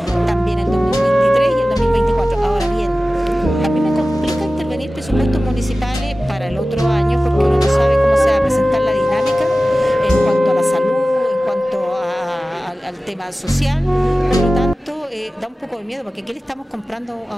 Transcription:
Already playing: A4
0.06 A#1, brush sweep, snare
0.12 F4
0.67 G#3 A#3 C#4 F#4 G#4
0.92 B1 C#5, snare, hi-hat pedal
1.49 C5
1.75 F1 A#4, brush sweep, snare
2.35 G#4
2.60 F4, snare, hi-hat pedal
3.42 D#2 F#3 A#3 C#4 D#4, brush sweep
3.47 D#4 A#4
4.27 C5, snare, hi-hat pedal
4.71 C#5
5.10 G#1 F#3 A#3 C4 F4 G#4, brush sweep
5.94 F5, snare, hi-hat pedal
6.19 C2 D#5
6.39 C5
6.49 D2
6.59 A#4
6.76 C#2 F4, brush sweep, snare
7.33 C#3 G#3 C#4 G#4
7.38 F#4
7.61 snare, hi-hat pedal
7.66 C#5
8.16 D#4 G#4 C5
8.42 G#1, brush sweep
8.49 C5
8.86 C6
9.08 G#5
9.26 F5, snare, hi-hat pedal
9.50 D#5
9.71 C#5
9.91 C5
10.09 F3 G#3 C4 C#4, kick, crash
10.15 G#4
13.47 F#1, brush sweep, snare
13.86 F#4
14.31 F#3 A#3 C#4 F4, snare, hi-hat pedal
14.37 F4 G#4

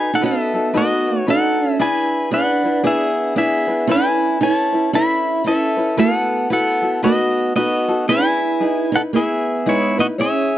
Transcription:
Already playing: D#4 F#4 A4 B4 G#5
0.13 D#4 A4 F#5
0.21 B3 D#4 F#4 A4 B4
0.26 E5
0.54 D#4 F#4 A4
0.74 B3 D#4 F#4 A4 B4 D#5
1.20 C#5
1.26 D#4 F#4 A4 B4 F#5
1.72 E5
1.79 D4 E4 G#4 B4 G#5
2.31 D4 E4 G#4 B4 F#5
2.64 D4 E4 B4
2.83 B3 D4 E4 G#4 B4 E5
3.35 B3 D4 E4 G#4 B4 E5
3.67 D4 E4 B4
3.87 C#4 E4 A4 B4
3.92 B4 G#5
4.41 C#4 E4 A4 B4 C#5 A5
4.73 C#4 E4 B4
4.93 C#4 E4 A4 B4 E5 B5
5.44 C#4 E4 A4 B4 E5
5.77 C#4 E4 B4
5.97 B3 E4 F#4 A4 B4 F#5
6.50 B3 E4 F#4 A4 B4 F#5
6.82 E4 F#4 A4
7.03 B3 D#4 F#4 A4 B4 D#5
7.56 B3 D#4 F#4 A4 B4 D#5
7.88 D#4 F#4 A4
8.08 E4 G#4 B4 G#5
8.60 D#4 E4 G#4 B4
8.92 D#4 E4 B4 F#5
8.97 A4
9.13 B3 E4 G#4 B4 E5
9.66 G#3 D#4 E4 G#4 B4 C#5
9.98 B3 D#4 E4 F#4 B4 D#5
10.18 C#4 E4 G#4 C#5 E5

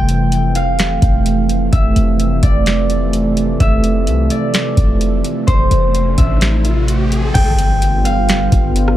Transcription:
Already playing: F1 C3 E3 F3 A3 E5 G5
0.09 closed hi-hat
0.32 closed hi-hat
0.55 F5, closed hi-hat
0.79 snare, closed hi-hat
1.02 F1, kick, closed hi-hat
1.26 closed hi-hat
1.49 closed hi-hat
1.72 F1 E5, kick, closed hi-hat
1.96 F1, closed hi-hat
2.20 closed hi-hat
2.43 F1 D5, kick, closed hi-hat
2.66 snare, closed hi-hat
2.90 closed hi-hat
3.13 closed hi-hat
3.37 closed hi-hat
3.60 F1 E5, kick, closed hi-hat, riser
3.84 closed hi-hat
4.07 C2, closed hi-hat
4.30 D5, closed hi-hat
4.54 snare, closed hi-hat
4.77 F1, kick, closed hi-hat
5.01 closed hi-hat
5.24 closed hi-hat
5.47 F1 C5, kick, closed hi-hat
5.71 F1, closed hi-hat
5.95 closed hi-hat
6.18 A1 E5, kick, closed hi-hat
6.41 snare, closed hi-hat
6.65 closed hi-hat
6.88 closed hi-hat
7.12 closed hi-hat
7.34 G1 D3 G3 B3 F4 G5, kick, closed hi-hat, crash, impact
7.59 closed hi-hat
7.82 closed hi-hat
8.05 F5, closed hi-hat
8.29 snare, closed hi-hat
8.52 G1, kick, closed hi-hat
8.76 closed hi-hat
8.88 cross-stick

